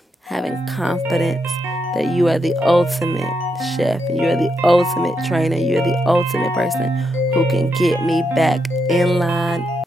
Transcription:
0.27 0.52 F#5 medium
0.46 0.72 C3 soft
0.46 0.72 C4 soft
0.85 1.11 C#5 medium
1.05 1.31 C3 medium
1.05 1.31 A#4 medium
1.05 1.31 D#5 soft
1.45 1.70 C5 medium
1.64 1.90 F#4 medium
1.64 1.90 A#5 soft
1.84 2.09 F#5 medium
2.03 2.29 C3 medium
2.03 2.29 C4 medium
2.43 2.68 C#5 medium
2.62 2.88 C3 medium
2.62 2.88 A#4 medium
2.62 2.88 D#5 medium
3.01 3.27 C5 medium
3.21 3.47 F#4 medium
3.21 3.47 A#5 medium
3.41 3.66 F#5 medium
3.60 3.86 C3 soft
3.60 3.86 C4 medium
3.99 4.25 C#5 medium
4.19 4.45 C3 medium
4.19 4.45 A#4 medium
4.19 4.45 F5 medium
4.58 4.84 C5 medium
4.78 5.04 F#4 medium
4.78 5.04 A#5 medium
4.97 5.23 F#5 medium
5.17 5.43 C3 medium
5.17 5.43 C4 medium
5.57 5.82 C#5 medium
5.76 6.02 C3 medium
5.76 6.02 A#4 medium
5.76 6.02 F5 medium
6.15 6.41 C5 medium
6.35 6.60 F#4 medium
6.35 6.60 A#5 medium
6.54 6.80 F5 medium
6.74 7.00 C3 medium
6.74 7.00 C4 medium
7.14 7.39 C5 medium
7.33 7.58 C3 medium
7.33 7.58 A#4 medium
7.33 7.59 C#5 medium
7.73 7.91 C5 medium
7.92 8.17 G#4 medium
7.92 8.17 G#5 medium
8.11 8.37 F5 medium
8.31 8.57 C3 medium
8.31 8.56 C4 medium
8.70 8.96 C5 medium
8.90 9.16 C3 medium
8.90 9.15 A#4 medium
8.90 9.15 C#5 medium
9.29 9.55 C5 medium
9.48 9.74 G#4 medium
9.48 9.74 G#5 medium
9.68 9.84 F5 medium

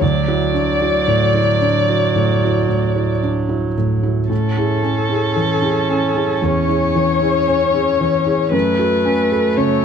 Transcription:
0.01 0.27 D2 soft
0.01 4.09 F#3 soft
0.01 3.23 D5 medium
0.28 0.52 E4 soft
0.28 0.52 F#4 soft
0.54 0.97 D4 soft
0.81 1.05 E4 soft
0.81 1.06 F#4 soft
1.08 1.51 A2 soft
1.35 1.59 E4 soft
1.35 1.59 F#4 soft
1.61 2.04 D4 soft
1.88 2.12 E4 soft
1.88 2.13 F#4 soft
2.16 2.41 A2 soft
2.44 2.67 E4 soft
2.44 2.67 F#4 soft
2.69 3.12 A2 soft
2.96 3.20 E4 soft
2.96 3.20 F#4 soft
3.23 3.66 D4 soft
3.49 3.73 E4 soft
3.49 3.73 F#4 soft
3.77 4.20 A2 soft
4.03 4.27 E4 soft
4.03 4.27 F#4 soft
4.29 4.56 A2 soft
4.29 8.54 C#4 soft
4.29 6.44 A4 medium
4.57 4.81 E4 soft
4.57 4.81 G#4 soft
4.83 5.25 C#4 soft
5.09 5.33 E4 soft
5.09 5.34 G#4 soft
5.36 5.79 E3 soft
5.62 5.86 E4 soft
5.62 5.87 G#4 soft
5.90 6.32 C#4 soft
6.15 6.39 E4 soft
6.15 6.39 G#4 soft
6.42 6.68 E2 soft
6.42 8.52 C#5 medium
6.69 6.92 E4 soft
6.69 6.93 G#4 soft
6.96 7.38 E3 soft
7.21 7.45 E4 soft
7.21 7.45 G#4 soft
7.48 7.90 C#4 soft
7.74 7.98 E4 soft
7.74 7.98 G#4 soft
8.01 8.43 E3 soft
8.26 8.51 E4 soft
8.26 8.50 G#4 soft
8.51 8.78 F#2 medium
8.51 9.85 A3 medium
8.51 9.59 B4 medium
8.79 9.03 F#4 soft
8.79 9.03 A4 soft
9.05 9.47 C#4 soft
9.32 9.55 F#4 soft
9.32 9.55 A4 soft
9.57 9.85 C#3 soft
9.57 9.85 C#5 medium

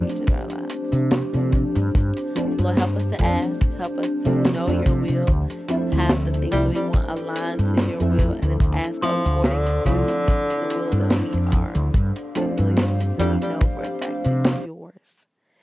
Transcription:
0.00 1.27 F3 medium
0.00 1.28 A3 medium
0.00 1.28 C4 medium
0.00 1.29 D4 medium
0.00 14.67 D4 medium
0.00 5.24 G4 medium
0.00 11.90 C5 medium
0.10 closed hi-hat medium
0.27 kick loud
0.27 closed hi-hat medium
0.50 closed hi-hat medium
0.70 closed hi-hat loud
0.92 1.20 C3 medium
0.92 closed hi-hat soft
1.11 snare loud
1.11 closed hi-hat medium
1.32 1.62 C3 medium
1.32 2.31 F3 medium
1.32 2.31 A3 medium
1.32 2.32 C4 medium
1.32 2.32 D4 medium
1.32 closed hi-hat medium
1.52 kick loud
1.52 closed hi-hat medium
1.75 1.89 G2 loud
1.75 closed hi-hat medium
1.95 2.11 G2 medium
1.95 kick loud
1.95 closed hi-hat medium
2.17 closed hi-hat soft
2.35 2.52 F3 medium
2.35 2.52 A3 medium
2.35 2.52 C4 medium
2.35 2.53 D4 medium
2.35 closed hi-hat loud
2.59 3.10 G2 medium
2.59 closed hi-hat soft
2.77 snare loud
2.77 closed hi-hat medium
2.99 closed hi-hat soft
3.18 3.36 F2 medium
3.18 4.20 F3 medium
3.18 4.21 A3 medium
3.18 4.21 C4 medium
3.18 4.22 D4 medium
3.18 kick medium
3.18 closed hi-hat medium
3.42 closed hi-hat medium
3.61 kick loud
3.61 closed hi-hat medium
3.84 closed hi-hat medium
4.03 closed hi-hat medium
4.25 4.54 C3 medium
4.25 4.61 F3 medium
4.25 4.61 A3 medium
4.25 4.62 C4 medium
4.25 4.62 D4 medium
4.25 closed hi-hat medium
4.45 snare loud
4.45 closed hi-hat medium
4.66 4.80 F2 medium
4.66 5.25 F3 medium
4.66 5.25 A3 medium
4.66 5.25 C4 medium
4.66 5.26 D4 loud
4.66 closed hi-hat medium
4.86 5.02 C3 medium
4.86 kick loud
4.86 closed hi-hat loud
5.08 5.22 C3 medium
5.08 closed hi-hat medium
5.27 5.44 D2 loud
5.27 11.90 A4 medium
5.27 kick loud
5.27 closed hi-hat medium
5.50 closed hi-hat medium
5.68 6.48 F3 medium
5.68 6.48 A3 medium
5.68 6.48 C4 medium
5.68 6.48 E4 medium
5.68 closed hi-hat medium
5.92 6.44 D2 medium
5.92 closed hi-hat medium
6.10 snare loud
6.10 closed hi-hat medium
6.34 closed hi-hat medium
6.51 6.69 C2 medium
6.51 7.94 F3 medium
6.51 6.67 G3 medium
6.51 7.94 A3 medium
6.51 7.95 C4 medium
6.51 7.96 E4 medium
6.51 closed hi-hat medium
6.75 6.87 G3 medium
6.75 closed hi-hat medium
6.93 kick loud
6.93 closed hi-hat medium
7.17 closed hi-hat medium
7.36 closed hi-hat medium
7.59 7.87 G2 medium
7.59 closed hi-hat soft
7.77 snare loud
7.77 closed hi-hat medium
7.99 8.29 F2 medium
7.99 8.97 F3 medium
7.99 8.98 A3 medium
7.99 8.98 C4 medium
7.99 8.99 E4 medium
7.99 closed hi-hat soft
8.19 kick medium
8.19 closed hi-hat medium
8.42 8.55 D2 loud
8.42 closed hi-hat medium
8.60 8.77 D2 loud
8.60 kick loud
8.60 closed hi-hat medium
8.84 closed hi-hat medium
9.02 9.18 F3 medium
9.02 9.40 F3 medium
9.02 9.19 A3 medium
9.02 9.19 C4 medium
9.02 9.19 E4 medium
9.02 closed hi-hat medium
9.25 9.77 D2 medium
9.25 closed hi-hat soft
9.44 9.82 D3 loud
9.44 snare loud
9.44 closed hi-hat medium
9.66 closed hi-hat soft
9.84 10.02 C2 medium
9.84 11.03 D3 loud
9.84 11.91 F3 medium
9.84 11.92 A3 medium
9.84 11.92 C4 medium
9.84 11.93 E4 medium
9.84 kick medium
9.84 closed hi-hat medium
10.08 closed hi-hat medium
10.28 kick loud
10.28 closed hi-hat medium
10.50 closed hi-hat medium
10.70 closed hi-hat medium
10.91 11.20 G2 medium
10.91 closed hi-hat medium
11.10 snare loud
11.10 closed hi-hat medium
11.33 11.62 F2 medium
11.33 closed hi-hat soft
11.52 kick medium
11.52 closed hi-hat loud
11.75 11.89 D2 loud
11.75 closed hi-hat medium
11.94 12.10 G2 medium
11.94 14.67 G4 medium
11.94 14.67 C5 medium
11.94 14.67 F5 medium
11.94 kick loud
11.94 closed hi-hat medium
12.16 closed hi-hat medium
12.35 13.14 F3 medium
12.35 13.14 A3 medium
12.35 13.15 C4 medium
12.35 13.15 D4 medium
12.35 closed hi-hat loud
12.58 13.10 G2 medium
12.58 closed hi-hat medium
12.77 snare loud
12.77 closed hi-hat medium
13.00 closed hi-hat medium
13.18 13.35 F2 medium
13.18 14.61 F3 medium
13.18 13.34 G3 medium
13.18 14.61 A3 medium
13.18 14.62 C4 medium
13.18 14.62 D4 medium
13.18 closed hi-hat loud
13.42 13.54 G3 medium
13.42 closed hi-hat medium
13.61 kick loud
13.61 closed hi-hat medium
13.84 closed hi-hat medium
14.02 closed hi-hat medium
14.25 14.54 C3 medium
14.25 closed hi-hat medium
14.44 snare loud
14.44 closed hi-hat medium

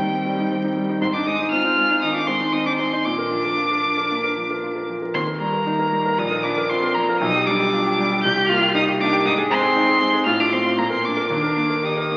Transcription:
0.00 1.04 D#2 medium
0.00 0.26 G3 soft
0.00 0.98 G3 medium
0.00 0.14 C4 soft
0.00 0.39 D#4 soft
0.00 1.01 G5 medium
0.14 0.34 C4 soft
0.26 0.46 G3 soft
0.39 0.59 D#4 soft
0.52 0.72 C4 medium
0.64 0.84 D#4 medium
0.77 0.97 G3 soft
0.89 1.02 D#4 medium
1.01 1.99 G#2 medium
1.01 1.13 C4 medium
1.01 1.06 C6 loud
1.14 1.26 D4 medium
1.14 1.34 D#4 medium
1.14 1.28 D6 medium
1.27 1.47 G#3 medium
1.27 1.35 D#4 medium
1.27 1.51 D#6 loud
1.40 1.60 D#4 medium
1.51 1.72 C4 medium
1.51 2.01 F4 medium
1.51 2.01 F6 loud
1.64 1.85 D#4 medium
1.77 1.97 G#3 soft
1.90 2.10 D#4 medium
2.02 2.23 D#3 medium
2.02 2.14 D#4 medium
2.02 2.14 D#6 medium
2.14 2.20 D4 medium
2.14 2.36 D#4 medium
2.14 2.28 D6 loud
2.27 2.48 G#3 medium
2.27 2.35 C4 medium
2.27 2.54 C6 medium
2.41 2.61 D#4 medium
2.53 2.74 C4 medium
2.53 2.67 D#4 medium
2.53 2.66 D#6 medium
2.66 2.79 D4 medium
2.66 2.87 D#4 medium
2.66 2.71 D6 medium
2.78 3.00 G#3 soft
2.78 2.87 C4 medium
2.78 3.06 C6 medium
2.93 3.05 D#4 medium
3.05 4.07 A#2 medium
3.05 4.85 D4 medium
3.05 4.88 D6 loud
3.19 3.39 A#4 soft
3.31 3.52 F3 soft
3.45 3.65 A#4 soft
3.58 3.78 F4 soft
3.71 3.92 A#4 soft
3.84 4.05 F3 soft
3.98 4.18 A#4 soft
4.11 4.32 A#3 soft
4.24 4.44 A#4 soft
4.37 4.58 F3 soft
4.51 4.71 A#4 soft
4.63 4.84 F4 soft
4.76 4.96 A#4 soft
4.90 5.10 F3 soft
5.02 5.15 A#4 soft
5.14 6.15 D#2 medium
5.14 5.23 C4 medium
5.14 5.22 C6 medium
5.27 5.48 A#4 soft
5.40 5.61 G3 medium
5.40 6.20 A#3 medium
5.40 6.20 A#5 medium
5.53 5.74 A#4 soft
5.66 5.87 D#4 medium
5.79 6.00 A#4 soft
5.93 6.13 G3 soft
6.05 6.18 A#4 medium
6.18 7.18 A#1 medium
6.18 6.46 D#4 medium
6.18 6.45 D#6 medium
6.31 6.52 A#4 medium
6.43 6.65 F3 medium
6.43 6.69 D4 medium
6.43 6.71 D6 medium
6.58 6.78 A#4 medium
6.70 6.97 C4 medium
6.70 6.90 F4 medium
6.70 6.96 C6 loud
6.83 7.03 A#4 medium
6.94 7.16 F3 medium
6.94 7.21 A#3 medium
6.94 7.19 A#5 medium
7.09 7.21 A#4 medium
7.20 8.21 B1 medium
7.20 7.49 D#4 loud
7.20 7.47 D#6 loud
7.35 7.55 G4 medium
7.46 7.68 G3 medium
7.46 8.23 D4 medium
7.46 8.23 D6 loud
7.60 7.81 G4 medium
7.73 7.94 F4 medium
7.86 8.06 G4 medium
7.99 8.19 G3 medium
8.12 8.24 G4 medium
8.23 9.23 C2 medium
8.23 8.50 G4 loud
8.23 8.48 G6 loud
8.37 8.57 G4 medium
8.49 8.70 A#3 medium
8.49 8.74 F4 loud
8.49 8.74 F6 loud
8.63 8.83 G4 medium
8.75 8.95 D#4 medium
8.75 8.83 D#4 loud
8.75 8.83 D#6 loud
8.88 9.08 G4 medium
9.00 9.21 A#3 medium
9.00 9.25 D4 loud
9.00 9.25 D6 loud
9.13 9.25 G4 medium
9.25 10.23 G#2 loud
9.25 9.34 D#4 loud
9.25 9.34 D#6 loud
9.38 9.58 G#4 medium
9.50 9.71 G#3 medium
9.50 10.25 C4 loud
9.50 10.25 C6 loud
9.63 9.83 G#4 medium
9.76 9.96 D#4 medium
9.89 10.09 G#4 medium
10.01 10.22 G#3 medium
10.13 10.26 G#4 medium
10.26 10.76 A2 medium
10.26 10.32 F4 loud
10.26 10.41 F6 loud
10.39 10.45 D4 medium
10.39 10.60 F4 medium
10.39 10.54 D6 loud
10.52 10.60 C4 medium
10.52 10.73 C4 medium
10.52 10.80 C6 medium
10.65 10.78 F4 medium
10.78 11.29 A#2 medium
10.78 10.83 A#3 medium
10.78 10.91 A#5 loud
10.90 10.96 C4 medium
10.90 11.12 A#4 medium
10.90 11.06 C6 medium
11.04 11.25 A#3 soft
11.04 11.29 D4 medium
11.04 11.31 D6 medium
11.17 11.30 A#4 medium
11.30 12.16 D#2 medium
11.30 11.83 D4 medium
11.30 11.86 D6 loud
11.43 11.65 A#4 medium
11.57 11.78 A#3 soft
11.70 11.92 A#4 medium
11.83 12.16 D#4 medium
11.83 12.05 G4 soft
11.83 12.16 D#6 medium
11.97 12.16 A#4 medium
12.10 12.16 A#3 soft

